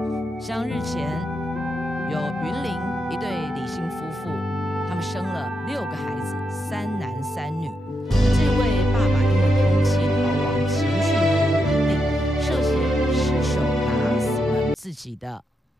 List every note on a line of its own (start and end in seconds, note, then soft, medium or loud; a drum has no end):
0.00 0.68 D2 soft
0.00 0.49 A2 soft
0.00 0.75 D3 medium
0.00 0.28 A3 soft
0.00 0.40 A3 medium
0.00 0.75 A3 soft
0.00 0.06 D4 soft
0.00 0.75 D4 soft
0.00 0.74 F#4 soft
0.00 0.75 F#4 soft
0.00 0.40 A4 soft
0.00 0.12 D5 medium
0.00 0.29 D5 medium
0.00 0.67 F#5 medium
0.06 0.41 D4 soft
0.13 0.74 D5 soft
0.28 0.62 A3 soft
0.41 0.74 A4 soft
0.49 0.71 A2 soft
0.70 2.39 E2 soft
0.70 4.31 E3 soft
0.70 4.24 B3 medium
0.70 1.58 B4 medium
0.70 4.23 G5 medium
0.92 1.27 B2 soft
0.99 1.54 G3 soft
1.13 1.47 G3 soft
1.27 1.82 G4 soft
1.35 1.69 G4 soft
1.56 2.12 G3 soft
1.56 1.90 G3 soft
1.56 2.44 C5 medium
1.77 2.12 G4 soft
1.83 3.01 G4 soft
1.99 2.34 G3 soft
2.13 2.71 G3 soft
2.20 2.56 B2 soft
2.40 4.22 E2 soft
2.40 4.31 E4 soft
2.40 3.32 B4 medium
2.63 3.00 G3 soft
2.72 3.31 G3 soft
2.85 3.23 B2 soft
3.02 3.62 G4 soft
3.08 3.46 G4 soft
3.30 3.69 G3 soft
3.30 3.93 G3 soft
3.30 4.26 A4 medium
3.55 3.93 G4 soft
3.63 4.91 G4 soft
3.78 4.17 G3 soft
3.94 7.84 G3 soft
4.01 4.27 B2 soft
4.26 6.17 G2 soft
4.26 8.08 G2 soft
4.26 7.73 B3 soft
4.26 5.26 A4 medium
4.26 7.73 A5 soft
4.50 4.90 D3 soft
4.59 8.49 A3 soft
4.74 5.15 B3 soft
4.92 6.84 G4 soft
4.99 5.39 G4 soft
5.23 7.17 G4 soft
5.23 5.64 A4 soft
5.23 5.89 A4 soft
5.48 5.88 G4 soft
5.58 9.48 B5 soft
5.73 6.12 B3 soft
5.90 7.16 A4 soft
5.97 6.36 D3 soft
6.21 8.06 G2 soft
6.21 8.14 D3 soft
6.44 6.83 B3 soft
6.68 7.07 D3 soft
6.85 8.76 G4 soft
6.92 7.31 G4 soft
7.15 7.55 A4 soft
7.15 7.78 A4 soft
7.41 7.79 G4 soft
7.65 8.02 B3 soft
7.79 8.14 A4 soft
7.88 8.11 D3 soft
8.09 11.68 G2 medium
8.09 9.81 G2 medium
8.09 9.38 G2 loud
8.09 11.61 G2 medium
8.09 8.95 B3 medium
8.09 11.61 G4 medium
8.09 8.94 B4 medium
8.09 8.30 B4 medium
8.09 11.60 D5 medium
8.09 8.31 D5 medium
8.09 concert bass drum medium
8.09 crash medium
8.31 11.20 D3 medium
8.31 8.68 D3 soft
8.31 8.54 G4 medium
8.31 8.53 B4 medium
8.54 8.98 D4 medium
8.54 8.90 D4 soft
8.54 8.75 B4 medium
8.54 8.77 D5 soft
8.76 8.98 G4 medium
8.76 10.75 G4 soft
8.76 9.12 G4 medium
8.76 8.97 B4 medium
8.96 9.85 C4 medium
8.96 9.33 D4 medium
8.96 10.99 D4 medium
8.96 9.18 B4 medium
8.96 9.84 C5 medium
8.96 9.85 C5 medium
8.96 9.18 D5 medium
9.20 9.42 G4 medium
9.20 9.55 G4 soft
9.20 9.40 B4 medium
9.20 9.61 D5 medium
9.41 9.77 D4 soft
9.41 9.62 B4 medium
9.41 9.63 D5 medium
9.41 9.84 G5 medium
9.62 9.99 D3 soft
9.62 9.85 G4 medium
9.62 9.84 B4 medium
9.62 10.07 D5 medium
9.84 11.61 G2 medium
9.84 10.77 B3 medium
9.84 10.77 B4 medium
9.84 10.06 B4 medium
9.84 10.77 B4 medium
9.84 10.06 D5 medium
9.84 10.30 G5 medium
10.07 10.45 D4 soft
10.07 10.31 G4 medium
10.07 10.28 B4 medium
10.07 10.53 D5 medium
10.29 10.68 D3 soft
10.29 10.51 B4 medium
10.29 10.54 D5 medium
10.29 11.69 G5 medium
10.53 10.77 G4 soft
10.53 10.91 G4 soft
10.53 10.74 B4 soft
10.53 12.72 D5 medium
10.75 11.13 D4 medium
10.75 11.63 E4 loud
10.75 11.68 G4 medium
10.75 10.97 B4 medium
10.75 10.97 D5 medium
10.75 11.65 E5 medium
10.98 11.42 D4 medium
10.98 11.21 G4 medium
10.98 11.35 G4 soft
10.98 11.19 B4 medium
11.20 11.63 D3 medium
11.20 11.56 D4 soft
11.20 11.41 B4 medium
11.20 11.43 D5 medium
11.43 11.65 D3 soft
11.43 12.07 D4 soft
11.43 11.65 G4 medium
11.43 11.65 B4 medium
11.64 13.35 D2 medium
11.64 14.74 D2 medium
11.64 14.74 D3 medium
11.64 12.52 D4 medium
11.64 14.74 F#4 medium
11.64 11.86 A4 medium
11.64 14.74 D5 medium
11.64 12.50 D5 medium
11.64 11.85 D5 medium
11.64 12.51 D5 medium
11.86 12.22 A2 soft
11.86 14.74 A3 medium
11.86 12.08 F#4 medium
11.86 12.08 F#5 medium
12.08 14.67 D4 medium
12.08 12.43 D4 medium
12.08 12.31 A4 soft
12.08 12.31 D5 soft
12.29 14.46 F#4 soft
12.29 12.65 F#4 soft
12.29 12.52 F#4 soft
12.29 12.53 F#5 medium
12.51 13.39 C4 medium
12.51 14.25 A4 medium
12.51 12.86 A4 soft
12.51 12.73 A4 medium
12.51 13.38 C5 medium
12.51 13.39 C5 medium
12.51 12.73 D5 medium
12.73 13.08 F#4 soft
12.73 12.96 F#4 medium
12.73 14.03 D5 medium
12.73 12.96 F#5 soft
12.95 13.30 D4 soft
12.95 13.18 A4 medium
12.95 13.18 D5 medium
12.95 13.38 F#5 soft
13.17 13.52 A2 soft
13.17 13.40 F#4 medium
13.17 13.40 F#5 medium
13.17 13.59 A5 medium
13.37 14.74 D2 medium
13.37 14.26 B3 medium
13.37 13.60 A4 medium
13.37 14.24 B4 medium
13.37 14.25 B4 medium
13.37 13.60 D5 medium
13.37 13.81 F#5 soft
13.59 13.95 D4 soft
13.59 13.83 F#4 medium
13.59 13.83 F#5 medium
13.59 14.74 A5 medium
13.82 14.17 A2 soft
13.82 14.05 A4 medium
13.82 14.05 D5 medium
13.82 14.74 F#5 medium
14.04 14.38 F#4 soft
14.04 14.26 F#4 soft
14.04 14.74 D5 medium
14.04 14.26 F#5 soft
14.24 14.74 A3 medium
14.24 14.74 A4 medium
14.24 14.60 A4 soft
14.24 14.74 A4 medium
14.24 14.46 A4 medium
14.24 14.46 D5 medium
14.47 14.74 F#4 soft
14.47 14.69 F#4 soft
14.47 14.69 F#5 medium
14.68 14.74 D4 soft
14.68 14.74 D4 medium
14.68 14.74 A4 medium
14.68 14.74 D5 medium